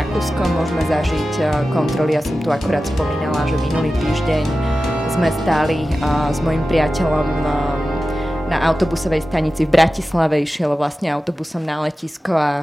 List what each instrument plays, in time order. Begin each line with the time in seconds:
0.08 upright bass C#2, steel-string acoustic guitar C#3 F3 C4 D#4, grand piano F3 A#3 D#4 G#4, trombone section G#3 C4 D#4, trumpet section C4 F4 G#4 D#5, kick
0.32 trombone section F3 G#3 C4, trumpet section G#3 D#4 F4 C5
0.44 upright bass D#2, steel-string acoustic guitar C#3 F3 C4 D#4, grand piano F3 A#3 D#4 A#4, kick, hi-hat pedal, ride
0.67 trombone section C3 F3 A#3, trumpet section G#3 D#4 F4 A#4, ride
0.80 upright bass F2, steel-string acoustic guitar C#3 F3 C4 D#4, kick, ride
1.04 trombone section C3 F3 G#3, trumpet section C4 D#4 G#4, kick, crash
1.16 upright bass G#2, steel-string acoustic guitar C#3 F3 C4 D#4, hi-hat pedal
1.43 trombone section G#2 C3 F3, trumpet section G#3 C4 D#4 F4
1.52 trombone section A#2 E3, upright bass C3, steel-string acoustic guitar C3 E3 A#3 C#4, kick, ride
1.56 trombone section G3, trumpet section A#3 C#4 G4
1.77 grand piano G3 A#3 C#4 E4
1.88 steel-string acoustic guitar C3 E3 A#3 C#4, upright bass C#3, kick, hi-hat pedal, ride
2.12 ride
2.24 upright bass A#2, steel-string acoustic guitar C3 E3 A#3 C#4, grand piano G3 A#3 C#4 E4, kick, ride
2.49 snare
2.61 upright bass G2, steel-string acoustic guitar C3 E3 A#3 C#4, trombone section G3 A#3 C#4, trumpet section A#3 E4 G4 C#5, kick, hi-hat pedal, ride
2.73 upright bass E2
2.84 upright bass C2, snare, ride
2.97 upright bass F2, steel-string acoustic guitar F3 A#3 D#4 G#4, trombone section G#3 C4 D#4, trumpet section C4 G4 G#4 D#5, kick, ride
3.21 trombone section D#3 G#3 C4, grand piano F3 A#3 D#4 G4, trumpet section G#3 D#4 G4 C5
3.33 upright bass C2, trombone section D#3 G#3 C4, steel-string acoustic guitar F3 A#3 D#4 G#4, trumpet section G#3 D#4 G4 C5, kick, hi-hat pedal, ride
3.46 snare
3.58 snare, ride
3.70 upright bass A#1, grand piano F3 A#3 D#4 G4, steel-string acoustic guitar F3 A#3 D#4 G#4, trombone section G#3 C4 D#4, trumpet section C4 G#4, kick, ride
3.74 trumpet section G4 D#5
3.88 trumpet section D#5
3.94 trombone section G#3 C4 F4, kick, crash
4.00 trumpet section D#4 G#4 C5 F5
4.07 upright bass G#1, steel-string acoustic guitar F3 A#3 D#4 G#4, hi-hat pedal
4.32 trombone section G3 A#3 E4, trumpet section G4 E5, snare
4.36 trumpet section C#4 A#4
4.45 upright bass C2, steel-string acoustic guitar C3 E3 A#3 C#4, grand piano A#3 C#4 E4 G4, kick, snare, ride
4.70 kick
4.83 upright bass A#1, steel-string acoustic guitar C3 E3 A#3 C#4, grand piano A#3 C#4 E4 G4, kick, hi-hat pedal, ride
5.23 upright bass G1, steel-string acoustic guitar C3 E3 A#3 C#4, snare
5.37 snare
5.50 snare
5.64 upright bass E1, steel-string acoustic guitar C3 E3 A#3 C#4, snare, hi-hat pedal
5.91 grand piano F2, kick, crash
5.98 grand piano F3
6.03 upright bass F1, trombone section F2 C3 G#3, steel-string acoustic guitar F3 A#3, grand piano G#3, kick, crash
6.07 trombone section D#3, grand piano A#3, trumpet section D#4 G#4 C5 F5, steel-string acoustic guitar D#4
6.13 grand piano D#4
6.18 grand piano G5
6.34 cymbal swell